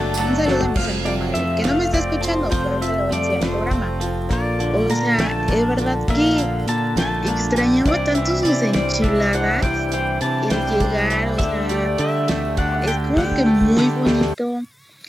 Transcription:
Already playing: F#1 F#3 A3 D4 F#4 A4 D5 F#5 A5
0.14 F#3 A3, ride, tambourine
0.18 A3 D4 F#4 A4 A5
0.44 D4 A4, snare, tambourine
0.48 A3 D4 F#4 F#5
0.61 floor tom
0.76 F1 F2 F3 A3 C4 F4 A4 F5, kick, crash
1.05 C3 C4 F4 A4 D5, closed hi-hat
1.34 F2 F3 A3 C4 E5, closed hi-hat
1.38 F4 A4
1.62 F1 A3 C4 F4 A4 F5, snare, closed hi-hat
1.66 F3 A3
1.92 A3 C4 F4 A4 D5, kick, closed hi-hat
2.21 F3 C4 F4 A4 C5, closed hi-hat
2.49 F1 F2 F3 A3 C4 F4 A4 C5, kick, closed hi-hat
2.81 C3 C4 F4 A4 E5, closed hi-hat
3.09 F2 F3 A3 C4 F4 A4 D5, closed hi-hat
3.40 F1 F3 A3 C4 F4 A4 C5, snare, closed hi-hat
3.70 A3 C4 F4 A4, kick, closed hi-hat
4.00 F3 C4 F4 A4, closed hi-hat
4.29 A#1 A#2 A#3 D4 F4 A4 D5, kick, closed hi-hat
4.59 D3 D4 F4 A4, closed hi-hat
4.88 A#2 D3 A#3 D4 F4 A4 A#5, closed hi-hat
5.18 A#1 A3 A#3 D4 F4 A4 A5, snare, closed hi-hat
5.48 A#3 D4 F4 A4, kick, closed hi-hat
5.77 D4 F4 A4, closed hi-hat
5.82 D3
6.08 A#1 A#2 A#3 D4 F4 A4 F5, kick, closed hi-hat
6.36 D3 D4 F4 A4, closed hi-hat
6.66 A#2 D3 A#3 D4 F4 A4 A5, closed hi-hat
6.96 A#1 A3 A#3 D4 F4 A4 A5, snare, closed hi-hat
7.27 A#3 D4 F4 A4, closed hi-hat
7.56 D3 D4 F4 A4 G5, closed hi-hat
7.86 C2 C3 E3 G3 D4 E4 C5 D5, kick, closed hi-hat
8.14 E3 G3 D4 E4 C5 E5, closed hi-hat
8.43 C3 E3 G3 D4 D5, closed hi-hat
8.48 E4 C5
8.73 C2 C3 E3 G3 D4 E4 C5 D5, snare, closed hi-hat
9.02 G3 D4 E4 E5, kick, closed hi-hat
9.07 C5
9.33 E3 G3 D4 E4 C5 F#5, closed hi-hat
9.62 C2 C3 E3 G3 D4 E4 C5 D5 G5, kick, closed hi-hat
9.66 C5
9.92 E3 D4 E4 C5 G5, closed hi-hat
9.97 G3
10.21 C3 E3 G3 D4 E4 A5, closed hi-hat
10.26 C5
10.50 C2 C3 E3 G3 D4 E4 C5 D5 G5, snare, closed hi-hat
10.80 G3 D4 E4 C5, kick, closed hi-hat
11.10 E3 G3 D4 E4 C5, closed hi-hat
11.38 D2 D3 G3 G4 A4 D5 E5, kick, closed hi-hat
11.43 D4 G4 A4
11.69 A3 D4 G4 A4 D5, closed hi-hat
11.98 D3 G3 D4 G4 A4 E5, closed hi-hat
12.28 D2 D3 G3 A3 D4 G4 A4 D5, snare, closed hi-hat
12.57 G3 D4 G4 A4 F#5, kick, closed hi-hat
12.86 D3 D4 G4 A4 G5, closed hi-hat
13.17 D2 D3 G3 D4 G4 A4 D5 G5, kick, snare
13.32 kick
13.46 A3 G4 A4
13.50 D4
13.61 kick
13.76 D3 G3 D4 G4 A4, snare
14.05 D2 D3 G3 A3 D4 G4 A4 D5, snare
14.21 snare

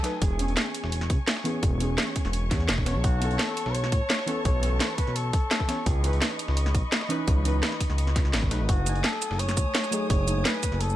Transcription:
Already playing: A3 A4 G#5 D#6, downlifter
0.03 F#3 A3 D#4 B4, snare, closed hi-hat
0.22 E1 G#4 C#5 C#6, kick, closed hi-hat
0.37 E3 B3 C#4, closed hi-hat
0.42 G#4
0.48 E1, closed hi-hat
0.57 snare, closed hi-hat
0.75 closed hi-hat
0.84 E1, snare
0.92 closed hi-hat
1.01 snare
1.10 C#2, kick, closed hi-hat
1.27 snare, closed hi-hat
1.37 snare
1.44 E3 B3 C#4 G#4, closed hi-hat
1.63 E1, kick, closed hi-hat
1.78 E3 B3 C#4, closed hi-hat
1.83 G#4
1.90 E1
1.98 snare, closed hi-hat
2.16 kick, closed hi-hat
2.25 E1, snare
2.33 closed hi-hat
2.51 E2, kick, snare, closed hi-hat
2.60 snare
2.69 E1, snare, closed hi-hat
2.78 kick
2.85 E3 B3 C#4 C#5 A5, snare, closed hi-hat
2.95 B1
3.04 B1 F#4, kick, closed hi-hat
3.19 E3 B3 C#4, closed hi-hat
3.24 A4
3.31 B1, closed hi-hat
3.39 A4, snare, closed hi-hat
3.57 closed hi-hat
3.66 B1, snare
3.75 C#5, closed hi-hat
3.84 snare
3.92 A1, kick, closed hi-hat
4.10 snare, closed hi-hat
4.19 snare
4.26 E3 B3 C#4 A4, closed hi-hat
4.45 B1 C#5, kick, closed hi-hat
4.60 E3 B3 C#4, closed hi-hat
4.66 A4
4.72 B1
4.80 B4, snare, closed hi-hat
4.88 C#5
4.95 B4, kick, closed hi-hat
5.07 B1, snare
5.16 A4, closed hi-hat
5.33 kick, closed hi-hat
5.51 snare, closed hi-hat
5.60 kick
5.67 E3 B3 C#4 C#5, snare, closed hi-hat
5.86 C#2 G#4 D#5 B5, kick, closed hi-hat
6.01 E3 C#4 D#4, closed hi-hat
6.07 B4
6.13 C#2, closed hi-hat
6.22 snare, closed hi-hat
6.39 closed hi-hat
6.48 C#2, snare
6.57 closed hi-hat
6.66 snare
6.75 B1, kick, closed hi-hat
6.92 snare, closed hi-hat
7.01 snare
7.09 E3 C#4 D#4 B4, closed hi-hat
7.28 C#2, kick, closed hi-hat
7.43 E3 C#4 D#4, closed hi-hat
7.48 B4
7.54 C#2
7.63 snare, closed hi-hat
7.72 snare
7.80 kick, closed hi-hat
7.90 C#2, snare
7.98 closed hi-hat
8.07 snare
8.16 kick, snare, closed hi-hat
8.25 snare
8.33 G#1, snare, closed hi-hat
8.43 kick
8.50 B1 F#3 A3 D#4 B4, snare, closed hi-hat
8.60 G#1
8.69 F#1 A3 F#4 G#5 D#6, kick, closed hi-hat
8.84 F#3 A3 D#4, closed hi-hat, shaker
8.89 G#5
8.95 F#1, closed hi-hat
9.04 A4, snare, closed hi-hat
9.22 closed hi-hat, shaker
9.31 F#1, snare
9.39 C#5, closed hi-hat
9.49 snare, shaker
9.57 D#1, kick, closed hi-hat, shaker
9.75 snare, closed hi-hat
9.84 snare, shaker
9.91 F#3 A3 D#4 G#4, closed hi-hat, shaker
10.10 F#1 C#5, kick, closed hi-hat
10.25 F#3 A3 D#4, closed hi-hat, shaker
10.30 G#5
10.37 F#1
10.45 B4, snare, closed hi-hat
10.63 kick, closed hi-hat, shaker
10.72 F#1, snare
10.80 A4, closed hi-hat
10.90 shaker

